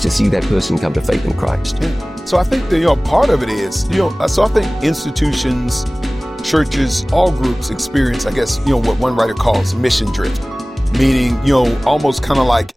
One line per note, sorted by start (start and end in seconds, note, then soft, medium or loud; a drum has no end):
0.00 0.05 A3 medium
0.00 2.84 A3 medium
0.00 0.06 C#4 medium
0.00 0.08 E4 medium
0.00 8.45 F#4 medium
0.00 0.09 G#4 loud
0.00 2.84 E5 medium
0.05 0.58 F#1 loud
0.05 0.57 A3 loud
0.05 0.57 C#4 medium
0.05 0.58 E4 medium
0.05 0.58 G#4 loud
0.05 8.45 F#5 medium
0.05 kick loud
0.05 closed hi-hat medium
0.05 shaker soft
0.24 kick medium
0.24 snare soft
0.24 closed hi-hat medium
0.24 high conga loud
0.24 shaker medium
0.34 shaker soft
0.42 snare loud
0.42 closed hi-hat medium
0.42 shaker soft
0.50 high conga medium
0.58 1.44 A3 loud
0.58 1.45 C#4 medium
0.58 1.46 E4 medium
0.58 1.46 F#4 loud
0.58 closed hi-hat medium
0.58 shaker soft
0.77 snare soft
0.77 closed hi-hat medium
0.77 high conga loud
0.77 shaker soft
0.95 1.31 F#1 medium
0.95 kick loud
0.95 closed hi-hat medium
1.04 high conga medium
1.04 shaker medium
1.12 snare loud
1.12 closed hi-hat medium
1.12 shaker soft
1.30 1.46 F#2 medium
1.30 closed hi-hat medium
1.30 high conga medium
1.46 1.99 F#1 loud
1.46 1.97 A3 medium
1.46 1.98 C#4 medium
1.46 1.98 E4 medium
1.46 1.99 G#4 loud
1.46 kick loud
1.46 closed hi-hat medium
1.46 shaker soft
1.64 snare soft
1.64 closed hi-hat medium
1.64 high conga loud
1.64 shaker medium
1.74 shaker soft
1.83 snare loud
1.83 closed hi-hat medium
1.83 shaker soft
1.91 high conga medium
1.98 2.59 A3 medium
1.98 2.60 C#4 medium
1.98 2.60 E4 medium
1.98 2.61 G#4 loud
1.98 closed hi-hat medium
1.98 shaker soft
2.17 closed hi-hat medium
2.17 high conga loud
2.17 shaker soft
2.35 2.78 E1 loud
2.35 kick loud
2.35 closed hi-hat medium
2.35 shaker soft
2.44 high conga medium
2.44 shaker medium
2.53 snare loud
2.53 closed hi-hat medium
2.53 shaker soft
2.61 2.85 A3 medium
2.61 2.85 C#4 medium
2.61 2.86 E4 medium
2.61 2.86 G#4 loud
2.70 snare soft
2.70 closed hi-hat medium
2.70 high conga medium
2.86 3.39 G1 loud
2.86 3.37 B3 loud
2.86 3.38 C#4 medium
2.86 3.38 F#4 medium
2.86 3.39 A4 loud
2.86 8.45 B4 medium
2.86 5.66 C#5 medium
2.86 kick loud
2.86 closed hi-hat medium
2.86 shaker soft
3.05 3.32 A5 medium
3.05 kick medium
3.05 snare soft
3.05 closed hi-hat medium
3.05 high conga loud
3.05 shaker medium
3.14 shaker soft
3.23 snare loud
3.23 closed hi-hat medium
3.23 shaker soft
3.32 high conga medium
3.38 4.25 B3 loud
3.38 4.26 C#4 medium
3.38 4.26 F#4 medium
3.38 4.27 A4 loud
3.38 closed hi-hat medium
3.38 shaker soft
3.49 3.56 B5 medium
3.57 snare soft
3.57 closed hi-hat medium
3.57 high conga medium
3.57 shaker soft
3.75 4.09 G2 loud
3.75 kick loud
3.75 closed hi-hat medium
3.84 high conga medium
3.84 shaker medium
3.93 snare loud
3.93 closed hi-hat medium
3.93 shaker soft
4.02 4.23 C#6 medium
4.10 closed hi-hat medium
4.10 high conga medium
4.26 4.79 G1 loud
4.26 4.78 B3 medium
4.26 4.78 C#4 medium
4.26 4.79 F#4 medium
4.26 4.79 A4 loud
4.26 kick loud
4.26 closed hi-hat medium
4.26 shaker soft
4.45 snare soft
4.45 closed hi-hat medium
4.45 high conga medium
4.45 shaker medium
4.55 4.61 A5 medium
4.55 shaker soft
4.63 4.90 F#5 medium
4.63 snare loud
4.63 closed hi-hat medium
4.63 shaker medium
4.72 high conga medium
4.79 5.40 B3 medium
4.79 5.40 C#4 medium
4.79 5.41 F#4 medium
4.79 5.41 A4 loud
4.79 closed hi-hat medium
4.79 shaker soft
4.98 closed hi-hat medium
4.98 high conga medium
4.98 shaker medium
5.16 5.50 A1 loud
5.16 kick loud
5.16 closed hi-hat medium
5.25 5.60 A5 medium
5.25 high conga medium
5.25 shaker medium
5.33 snare loud
5.33 closed hi-hat medium
5.33 shaker medium
5.41 5.66 B3 medium
5.41 5.66 C#4 medium
5.41 5.66 F#4 medium
5.41 5.67 A4 loud
5.51 5.67 D1 medium
5.51 snare soft
5.51 closed hi-hat medium
5.51 high conga medium
5.67 6.20 G1 loud
5.67 6.18 B3 loud
5.67 6.19 C#4 medium
5.67 6.19 F#4 medium
5.67 6.20 A4 loud
5.67 8.46 D6 medium
5.67 kick loud
5.67 closed hi-hat medium
5.67 shaker medium
5.86 kick medium
5.86 snare soft
5.86 closed hi-hat medium
5.86 high conga medium
5.86 shaker medium
5.95 shaker soft
6.04 snare loud
6.04 closed hi-hat loud
6.04 shaker medium
6.13 high conga medium
6.19 7.06 B3 loud
6.19 7.06 C#4 medium
6.19 7.07 F#4 medium
6.19 7.08 A4 loud
6.19 closed hi-hat medium
6.19 shaker soft
6.39 snare soft
6.39 closed hi-hat loud
6.39 high conga medium
6.39 shaker medium
6.56 6.93 G1 medium
6.56 kick loud
6.56 closed hi-hat medium
6.65 high conga medium
6.65 shaker medium
6.74 snare loud
6.74 closed hi-hat loud
6.74 shaker medium
6.91 7.07 G2 medium
6.91 closed hi-hat medium
6.91 high conga medium
7.07 7.60 G1 loud
7.07 7.58 B3 medium
7.07 7.59 C#4 medium
7.07 7.60 F#4 medium
7.07 7.60 A4 loud
7.07 kick loud
7.07 closed hi-hat loud
7.07 shaker soft
7.26 snare soft
7.26 closed hi-hat medium
7.26 high conga medium
7.26 shaker medium
7.35 shaker soft
7.44 snare loud
7.44 closed hi-hat loud
7.44 shaker medium
7.52 high conga medium
7.60 8.11 B3 medium
7.60 8.12 C#4 medium
7.60 8.13 F#4 medium
7.60 8.13 A4 loud
7.60 kick medium
7.60 closed hi-hat medium
7.60 shaker soft
7.79 closed hi-hat loud
7.79 high conga medium
7.79 shaker medium
7.96 8.39 D1 loud
7.96 kick loud
7.96 closed hi-hat medium
7.96 shaker soft
8.05 high conga medium
8.05 shaker medium
8.13 8.29 B3 medium
8.13 8.29 C#4 medium
8.13 8.30 F#4 medium
8.13 8.30 B4 loud
8.13 snare loud
8.13 closed hi-hat loud
8.13 shaker medium
8.31 8.47 B3 medium
8.31 8.47 C#4 medium
8.31 8.47 F#4 medium
8.31 8.47 A4 medium
8.31 snare soft
8.31 closed hi-hat medium
8.31 high conga medium
8.31 shaker soft
8.48 9.00 F#1 loud
8.48 8.99 A3 loud
8.48 12.69 A3 medium
8.48 8.99 C#4 medium
8.48 9.00 E4 medium
8.48 12.69 F#4 medium
8.48 9.01 G#4 loud
8.48 12.69 E5 medium
8.48 12.69 G#5 medium
8.48 kick loud
8.48 closed hi-hat medium
8.48 crash medium
8.48 shaker soft
8.66 8.93 A5 medium
8.66 kick medium
8.66 snare soft
8.66 closed hi-hat medium
8.66 high conga loud
8.66 shaker medium
8.76 shaker soft
8.84 snare loud
8.84 closed hi-hat loud
8.84 shaker soft
8.94 high conga medium
9.00 9.87 A3 loud
9.00 9.87 C#4 medium
9.00 9.88 E4 medium
9.00 9.88 F#4 loud
9.00 closed hi-hat medium
9.00 shaker soft
9.11 9.17 B5 medium
9.19 9.46 C#6 medium
9.19 snare soft
9.19 closed hi-hat loud
9.19 high conga loud
9.19 shaker soft
9.37 9.71 F#2 loud
9.37 kick loud
9.37 closed hi-hat medium
9.46 high conga medium
9.46 shaker medium
9.54 snare loud
9.54 closed hi-hat medium
9.54 shaker soft
9.72 closed hi-hat medium
9.72 high conga medium
9.88 10.41 F#1 loud
9.88 10.39 A3 medium
9.88 10.40 C#4 medium
9.88 10.40 E4 medium
9.88 10.41 G#4 loud
9.88 kick loud
9.88 closed hi-hat medium
9.88 shaker soft
10.07 10.28 B5 medium
10.07 snare soft
10.07 closed hi-hat medium
10.07 high conga loud
10.07 shaker medium
10.16 shaker soft
10.25 snare loud
10.25 closed hi-hat medium
10.25 shaker soft
10.34 high conga medium
10.40 11.01 A3 medium
10.40 11.02 C#4 medium
10.40 11.02 E4 medium
10.40 11.03 G#4 loud
10.40 closed hi-hat medium
10.40 shaker soft
10.51 10.57 C#6 medium
10.59 10.65 C#6 medium
10.59 closed hi-hat loud
10.59 high conga loud
10.59 shaker soft
10.77 11.11 G#1 loud
10.77 kick loud
10.77 closed hi-hat medium
10.86 high conga medium
10.86 shaker medium
10.95 snare loud
10.95 closed hi-hat medium
10.95 shaker soft
11.03 11.27 A3 medium
11.03 11.28 C#4 medium
11.03 11.28 E4 medium
11.03 11.28 G#4 loud
11.12 11.28 E1 medium
11.12 snare soft
11.12 closed hi-hat medium
11.12 high conga medium
11.28 11.81 F#1 loud
11.28 11.80 A3 loud
11.28 11.80 C#4 medium
11.28 11.81 E4 medium
11.28 11.81 G#4 loud
11.28 kick loud
11.28 closed hi-hat medium
11.28 shaker soft
11.47 kick medium
11.47 snare soft
11.47 closed hi-hat medium
11.47 high conga medium
11.47 shaker medium
11.56 shaker soft
11.65 snare loud
11.65 closed hi-hat medium
11.65 shaker soft
11.74 high conga medium
11.81 12.67 A3 loud
11.81 12.68 C#4 medium
11.81 12.68 E4 medium
11.81 12.69 F#4 loud
11.81 closed hi-hat medium
11.81 shaker soft
12.00 snare soft
12.00 closed hi-hat medium
12.00 high conga loud
12.00 shaker soft
12.17 12.54 F#1 medium
12.17 kick loud
12.17 closed hi-hat medium
12.26 high conga medium
12.26 shaker medium
12.35 snare loud
12.35 closed hi-hat medium
12.35 shaker soft
12.53 12.68 F#2 loud
12.53 closed hi-hat medium
12.53 high conga loud